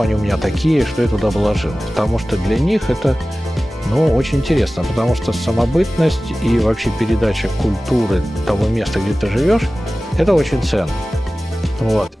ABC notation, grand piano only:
X:1
M:4/4
L:1/16
Q:"Swing 16ths" 1/4=119
K:Am
V:1 name="Grand piano"
[F,A,CDA]3 [F,A,CDG]3 [F,A,CDA] z [F,A,CDA]2 z2 [F,A,CDA] [G,A,CEB]2 [G,A,CEA] | [G,A,CEA]3 [G,A,CEG]3 [G,A,CEA] z [G,A,CEA]2 z2 [G,A,CEA] [G,A,CEB]2 [G,A,CEA] | [F,A,CAe]3 [F,A,CGe]3 [F,A,CEA] z [F,A,CEA]2 z2 [F,A,CEA] [F,A,CEc]2 [F,A,CEA] | [G,A,CEA]3 [G,A,CEG]3 [G,A,CEA] z [G,A,CEA]2 z2 [G,A,CEA] [G,A,CEc]2 [G,A,CEA] |
[F,A,CDA]3 [F,A,CDG]3 [F,A,CDA] z [A,CDA]2 z2 [F,A,CDA] [G,A,CEB]2 [G,A,CEA] | [G,A,CEA]3 [G,A,CEG]3 [G,A,CEA] z [G,A,CEA]2 z2 [G,A,CEA] [G,A,CEB]2 [G,A,CEA] |]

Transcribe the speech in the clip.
они у меня такие, что я туда вложил. Потому что для них это ну, очень интересно, потому что самобытность и вообще передача культуры того места, где ты живешь, это очень ценно. Вот.